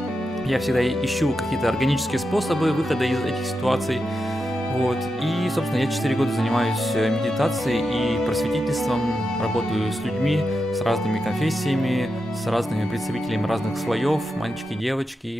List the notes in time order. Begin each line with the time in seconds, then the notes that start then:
Already playing: F#2
0.07 A3 F#4 D5
0.50 E2 G3 B4 E5
0.91 D5
1.30 G3 A4 E5
1.69 A3 C#5
2.07 F#2 B3 G4 B4
2.47 C#4
2.84 G2 B3 F#4 B4
3.25 D5
3.62 G3 E4 E5
4.01 A3 G5
4.40 B3
4.80 B3 F#4
5.19 A2 C#4 G4 E5
5.59 D4 D5
5.99 E4 E5
6.37 C#4 A4 F#5
6.78 B3 C#5 E5
7.19 C#4 E5
7.58 D2 D4 B4 F#5
7.98 E5
8.38 D4 D5
8.77 B3 A4 F#5
9.18 F#2 A3
9.61 F#4
10.04 G2 G3 B4 E5
10.47 D5
10.87 A2 F#3 A4 F#5
11.31 F#4
11.73 A2 E4 C#5
12.18 E5
12.62 D3 F#3 D4 F#5
13.53 F#5
13.98 A5
14.42 G5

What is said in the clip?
я всегда ищу какие-то органические способы выхода из этих ситуаций. Вот. И, собственно, я 4 года занимаюсь э, медитацией и просветительством, работаю с людьми, с разными конфессиями, с разными представителями разных слоев, мальчики, девочки,